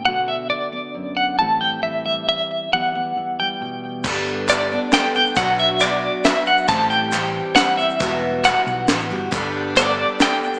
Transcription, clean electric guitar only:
\new Staff \with { instrumentName = "Clean electric guitar" } { \time 3/4 \key g \major \tempo 4 = 136 fis''8 e''8 d''4. fis''8 | a''8 g''8 e''8 e''8 e''4 | fis''4. g''4 r8 | r4 d''4 g''8 g''8 |
fis''8 e''8 d''4 e''8 fis''8 | a''8 g''4. fis''8 e''8~ | e''4 fis''4 r4 | r4 d''4 g''4 | }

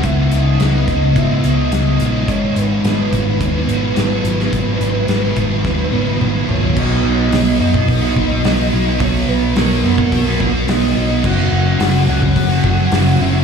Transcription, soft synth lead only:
\new Staff \with { instrumentName = "Soft synth lead" } { \time 4/4 \key b \major \tempo 4 = 107 e''8 dis''4 dis''8 e''8 dis''4. | cis''8 b'4 b'2~ b'8~ | b'2. b'8 cis''8 | dis''4. dis''2~ dis''8 |
cis''8 b'8 ais'4. r8 dis''4 | fis''4. fis''2 e''8 | }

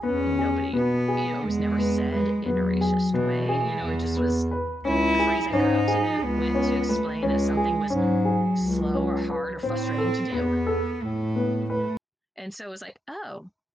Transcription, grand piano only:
\new Staff \with { instrumentName = "Grand piano" } { \time 7/8 \key e \major \tempo 4 = 88 b8 gis'8 b8 gis'4 b8 b'8 | b8 gis'8 b8 gis'4 b8 b'8 | cis'8 gis'8 cis'8 gis'4 cis'8 b'8 | cis'8 gis'8 cis'8 gis'4 cis'8 b'8 |
c'8 a'8 b8 a'4 b8 b'8 | }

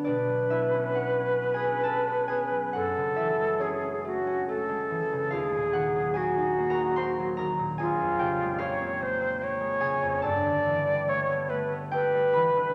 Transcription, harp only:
<<
  \new Staff \with { instrumentName = "Harp" } { \time 3/4 \key fis \minor \tempo 4 = 71 <d' d''>8 <e' e''>8 \tuplet 3/2 { <fis' fis''>4 <gis' gis''>8 } <a' a''>8 <gis' gis''>8 | <fis' fis''>8 <e' e''>8 <cis' cis''>2 | <eis' eis''>8 <fis' fis''>8 \tuplet 3/2 { <gis' gis''>4 <ais' ais''>8 } <c'' c'''>8 <ais' ais''>8 | <gis' gis''>8 <g' g''>8 <eis' eis''>4. <gis' gis''>8 |
<a' a''>2 <g' g''>8 <b' b''>8 | }
  \new Staff \with { instrumentName = "Harp" } { \clef bass \time 3/4 \key fis \minor <b, b b'>16 fis16 b16 cis'16 b16 cis'16 b16 cis'16 b16 cis'16 b16 fis16 | fis,16 cis16 e16 gis16 a16 cis'16 a16 cis'16 a16 gis16 e16 cis16 | dis,16 ais,16 dis16 fis16 ais16 dis'16 ais16 dis'16 ais16 fis16 dis16 ais,16 | ais,,16 eis,16 cis16 gis16 ais16 bis16 ais16 bis16 ais16 gis16 cis16 eis,16 |
g,16 d16 e16 g16 a16 b16 a16 b16 a16 g16 e16 d16 | }
>>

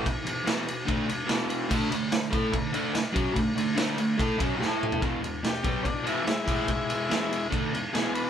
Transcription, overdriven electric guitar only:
\new Staff \with { instrumentName = "Overdriven electric guitar" } { \clef bass \time 4/4 \key e \mixolydian \tempo 4 = 145 <e, b,>8 <e, b,>8 <e, b, e>8 <e, b,>8 <d a d'>8 <e, b,>8 <e, b, e>4 | <d a d'>8 <d a>8 <d a>8 <a e' a'>8 <d a>8 <d a d'>8 r8 <fis cis' fis'>8 | <d a>8 <d a>8 <d a d'>8 <d a>8 <a e' a'>8 <fis cis' fis'>8 <a e' a'>4 | <e, b, e>8 <e, b,>8 <e, b,>8 <b, fis b>8 <e, b,>8 <e, b, e>8 r8 <a, e a>8 |
<e, b,>8 <e, b,>8 <e, b, e>8 <e, b,>8 <d a d'>8 <e, b,>8 <e, b, e>4 | }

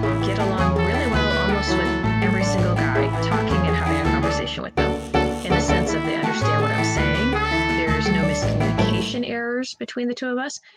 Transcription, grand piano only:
\new Staff \with { instrumentName = "Grand piano" } { \time 4/4 \key a \major \tempo 4 = 164 <e e' e''>4 <a a' a''>8 <cis' cis'' cis'''>4 <e e' e''>4 <d' d'' d'''>8~ | <d' d'' d'''>8 <e e' e''>4 <a a' a''>4 <d' d'' d'''>4 <e e' e''>8 | <e e' e''>4 <a a' a''>8 <cis' cis'' cis'''>4 <e e' e''>4 <d' d'' d'''>8 | r4 <fis' a' d''>8 r8 <fis' a' d''>8 r8 <fis' a' d''>8 <fis' a' d''>8 |
<e e' e''>4 <a a' a''>8 <cis' cis'' cis'''>4 <e e' e''>4 <d' d'' d'''>8~ | <d' d'' d'''>8 <e e' e''>4 <a a' a''>4 <d' d'' d'''>4 <e e' e''>8 | <a e' a' cis'' e'' a''>8 r2. r8 | }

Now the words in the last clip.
get along really well almost with every single guy, talking and having a conversation with them in the sense of they understand what I'm saying. There's no miscommunication errors between the two of us.